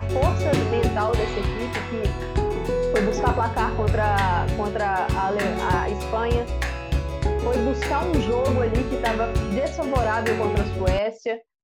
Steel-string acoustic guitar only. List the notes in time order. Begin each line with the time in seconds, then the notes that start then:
0.09 F#3 A3 C#4 F#4
0.23 F#3 A3 C#4 F#4
0.39 F#3 A3 C#4 F#4
0.53 F#2 C#3 F#3 A3 C#4 F#4
0.83 F#3 A3 C#4 F#4
0.99 F#3 A3 C#4 F#4
1.13 E3 B3 E4 F#4
1.42 E3 B3 E4 F#4
1.59 B3 E4 F#4
1.73 E3 B3 E4 F#4
2.03 E3 B3 E4 F#4
2.20 B3 E4 F#4
2.50 B3 E4 F#4
2.65 E3 B3 E4 F#4
2.95 E3 B3 E4 F#4
3.11 B3 E4 F#4
3.26 F#3 A3 C#4 F#4
3.42 F#3 A3 C#4 F#4
3.56 F#2 C#3 F#3 A3 C#4 F#4
3.87 F#3 A3 C#4 F#4
4.03 F#3 A3 C#4 F#4
4.17 F#2 C#3 F#3 A3 C#4 F#4
4.48 F#3 A3 C#4 F#4
4.64 F#3 A3 C#4 F#4
4.96 F#3 A3 C#4 F#4
5.09 F#3 A3 C#4 F#4
5.40 F#2 C#3 F#3 A3 C#4 F#4
5.56 F#3 A3 C#4 F#4
5.70 E3 C#4 E4 G#4
6.00 C#3 E3 C#4 E4 G#4
6.31 E3 C#4 E4 G#4
6.47 C#4 E4 G#4
6.62 C#3 E3 C#4 E4 G#4
6.92 E3 C#4 E4 G#4
7.08 C#4 E4 G#4
7.39 C#4 E4 G#4
7.52 E3 C#4 E4 G#4
7.84 C#3 E3 C#4 E4 G#4
8.00 C#4 E4 G#4
8.13 F#3 A3 C#4 F#4
8.45 F#2 C#3 F#3 A3 C#4 F#4
8.75 F#3 A3 C#4 F#4
8.91 F#3 A3 C#4 F#4
9.05 F#2 C#3 F#3 A3 C#4 F#4
9.35 F#3 A3 C#4 F#4
9.51 F#3 A3 C#4 F#4
9.82 F#3 A3 C#4 F#4
9.95 F#3 A3 C#4 F#4
10.26 F#2 C#3 F#3 A3 C#4 F#4
10.42 F#3 A3 C#4 F#4
10.56 F#3 A3 C#4 F#4
10.73 F#3 A3 C#4 F#4
10.86 E3 B3 E4 F#4